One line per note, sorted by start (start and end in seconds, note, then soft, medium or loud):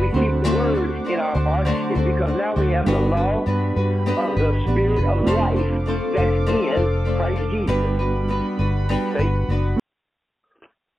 0.00 0.12 G3 medium
0.00 0.16 G3 medium
0.00 0.14 B3 medium
0.00 0.16 B3 medium
0.00 0.11 D4 medium
0.00 0.15 D4 medium
0.00 0.11 F#4 medium
0.00 0.13 F#4 medium
0.00 0.12 B4 medium
0.00 0.14 B4 medium
0.00 5.23 F#5 medium
0.00 0.12 B5 medium
0.13 0.99 D2 loud
0.13 2.51 A3 medium
0.13 2.51 C4 medium
0.13 2.52 D4 medium
0.13 0.43 D4 medium
0.13 0.44 F#4 medium
0.13 2.53 F#4 medium
0.13 0.44 C5 medium
0.13 2.84 C5 medium
0.17 0.43 A3 soft
0.17 2.53 C5 medium
0.17 2.84 D6 medium
0.44 0.74 D3 loud
0.44 0.75 F#3 medium
0.44 0.75 A3 loud
0.44 0.75 D4 loud
0.44 0.74 F#4 loud
0.44 0.73 C5 loud
0.74 1.03 A3 medium
0.74 1.04 D4 medium
0.74 1.05 F#4 medium
0.74 1.05 C5 medium
1.05 1.35 A3 medium
1.05 1.35 D4 medium
1.05 1.34 F#4 medium
1.05 1.33 C5 medium
1.35 1.71 D2 loud
1.35 1.65 A3 soft
1.35 1.65 D4 soft
1.35 1.65 F#4 medium
1.35 1.65 C5 medium
1.65 1.95 D3 medium
1.65 1.96 F#3 medium
1.65 1.96 A3 medium
1.65 1.96 D4 loud
1.65 1.95 F#4 loud
1.65 1.94 C5 medium
1.95 2.32 D2 medium
1.95 2.25 A3 medium
1.95 2.26 D4 soft
1.95 2.26 F#4 medium
1.95 2.25 C5 medium
2.26 2.56 A3 medium
2.26 2.57 D4 medium
2.26 2.55 F#4 medium
2.26 2.55 C5 medium
2.56 2.80 D2 loud
2.56 2.86 A3 medium
2.56 2.86 D4 soft
2.56 2.86 F#4 medium
2.56 2.86 C5 medium
2.84 3.34 G1 loud
2.84 5.22 G3 medium
2.84 5.25 G3 medium
2.84 3.16 G3 loud
2.84 4.63 B3 medium
2.84 3.16 B3 loud
2.84 4.63 D4 medium
2.84 3.17 D4 loud
2.84 4.64 F#4 medium
2.84 3.16 F#4 loud
2.84 5.25 B5 medium
2.88 3.16 B4 loud
2.88 4.65 B4 medium
3.17 3.45 D4 soft
3.17 3.46 F#4 medium
3.17 3.47 B4 medium
3.46 3.71 G2 medium
3.46 3.76 B3 medium
3.46 3.77 D4 medium
3.46 3.76 F#4 medium
3.46 3.75 B4 medium
3.76 4.12 G2 loud
3.76 4.06 D4 medium
3.76 4.06 F#4 medium
3.76 4.06 B4 medium
4.06 4.36 G3 medium
4.06 4.37 B3 loud
4.06 4.37 D4 medium
4.06 4.37 F#4 loud
4.06 4.36 B4 loud
4.36 4.61 G1 loud
4.36 4.66 D4 medium
4.36 4.67 F#4 medium
4.36 4.67 B4 medium
4.66 4.98 A1 loud
4.66 4.97 B3 medium
4.66 4.96 B3 medium
4.66 4.97 D4 medium
4.66 4.96 F#4 medium
4.66 4.95 G4 medium
4.66 4.95 B4 medium
4.96 5.21 F#1 medium
4.96 5.11 D4 medium
4.96 5.26 D4 soft
4.96 5.27 F#4 medium
4.96 5.27 B4 medium
4.96 5.11 B4 medium
5.11 5.40 F#4 medium
5.11 5.40 D5 medium
5.23 5.99 F1 loud
5.23 5.57 F3 loud
5.23 7.62 A3 medium
5.23 5.57 A3 medium
5.23 7.63 C4 medium
5.23 7.64 D4 medium
5.23 5.57 D4 loud
5.23 7.64 F4 medium
5.23 7.66 A4 medium
5.23 7.66 F5 medium
5.23 7.66 D6 medium
5.28 5.56 A4 loud
5.28 5.55 C5 loud
5.28 7.65 C5 medium
5.56 5.86 D4 medium
5.56 5.86 A4 medium
5.56 5.87 C5 medium
5.86 6.17 A3 medium
5.86 6.17 D4 medium
5.86 6.17 A4 medium
5.86 6.15 C5 medium
6.17 6.54 F1 loud
6.17 6.46 D4 medium
6.17 6.47 A4 medium
6.17 6.46 C5 medium
6.46 6.77 F3 medium
6.46 6.77 A3 loud
6.46 6.77 D4 medium
6.46 6.76 A4 loud
6.46 6.75 C5 loud
6.76 7.64 F1 loud
6.76 7.05 D4 medium
6.76 7.05 A4 medium
6.76 7.06 C5 medium
7.05 7.37 A3 medium
7.05 7.36 D4 medium
7.05 7.36 A4 medium
7.05 7.35 C5 medium
7.36 7.67 D4 medium
7.36 7.68 A4 medium
7.36 7.67 C5 medium
7.66 8.40 G1 loud
7.66 9.74 G3 medium
7.66 9.76 G3 medium
7.66 7.98 G3 loud
7.66 9.74 B3 medium
7.66 7.98 B3 loud
7.66 9.75 D4 medium
7.66 7.99 D4 loud
7.66 7.98 F#4 loud
7.66 9.75 F#4 medium
7.66 7.98 B4 loud
7.66 9.80 F#5 medium
7.66 9.76 B5 medium
7.70 9.76 B4 medium
7.99 8.28 D4 soft
7.99 8.29 F#4 medium
7.99 8.29 B4 medium
8.28 8.59 B3 medium
8.28 8.59 D4 medium
8.28 8.59 F#4 medium
8.28 8.58 B4 medium
8.59 8.95 G1 loud
8.59 8.88 D4 soft
8.59 8.89 F#4 medium
8.59 8.89 B4 medium
8.89 9.19 G3 loud
8.89 9.19 B3 loud
8.89 9.19 D4 loud
8.89 9.19 F#4 loud
8.89 9.18 B4 medium
9.19 9.43 G1 loud
9.19 9.49 D4 medium
9.19 9.49 F#4 medium
9.19 9.49 B4 medium
9.49 9.73 F#1 loud
9.49 9.79 B3 medium
9.49 9.80 D4 medium
9.49 9.79 F#4 medium
9.49 9.79 B4 medium
9.76 9.80 A3 medium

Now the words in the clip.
we keep the word in our heart is because now we have the law of the spirit of life that's in Christ Jesus. See?